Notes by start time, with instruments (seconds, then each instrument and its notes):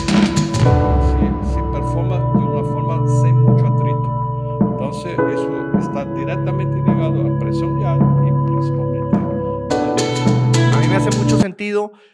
Already playing: ambient pad E4 C#5 B5
0.08 snare, closed hi-hat, maracas
0.11 snare
0.14 snare
0.17 snare
0.23 snare, closed hi-hat
0.37 high tom, maracas
0.54 closed hi-hat, mid tom, maracas
0.56 closed hi-hat, mid tom
0.60 mid tom
0.62 mid tom
0.63 analog synth pad B2 A3 D4 B4, grand piano D4 F#4 A4 B4, ambient pad A4, mid tom, impact
0.81 ambient pad D5
1.22 snare, closed hi-hat
1.39 closed hi-hat
1.67 closed hi-hat
1.78 closed hi-hat
1.95 closed hi-hat
2.24 closed hi-hat
2.34 snare, closed hi-hat
2.52 closed hi-hat
2.91 closed hi-hat
3.08 closed hi-hat
3.48 snare, closed hi-hat
3.65 closed hi-hat
3.93 closed hi-hat
4.04 closed hi-hat
4.22 closed hi-hat
4.50 closed hi-hat
4.61 snare, closed hi-hat
4.78 closed hi-hat
5.17 analog synth pad C#3 G#3 E4, grand piano C#4 E4 G#4 B4, ambient pad E4, closed hi-hat
5.27 ambient pad C#5
5.35 closed hi-hat
5.74 snare, closed hi-hat
5.91 closed hi-hat
6.20 closed hi-hat
6.31 closed hi-hat
6.48 closed hi-hat
6.88 snare, closed hi-hat
7.05 closed hi-hat
7.44 closed hi-hat
7.61 closed hi-hat
8.01 snare, closed hi-hat
8.18 closed hi-hat
8.46 closed hi-hat
8.54 closed hi-hat
8.57 closed hi-hat
8.63 closed hi-hat
8.66 closed hi-hat
8.74 closed hi-hat
9.02 closed hi-hat
9.13 snare, closed hi-hat
9.30 closed hi-hat
9.70 analog synth pad B2 A3 D4, grand piano D4 F#4 A4 B4, ambient pad A4, closed hi-hat, maracas
9.87 closed hi-hat
9.98 lead electric guitar A4, maracas
10.15 maracas
10.24 ambient pad D5, snare, closed hi-hat, maracas
10.44 closed hi-hat
10.54 lead electric guitar E4, maracas
10.72 lead electric guitar A4, closed hi-hat, maracas
10.83 closed hi-hat, maracas
11.00 closed hi-hat
11.11 maracas
11.29 closed hi-hat, maracas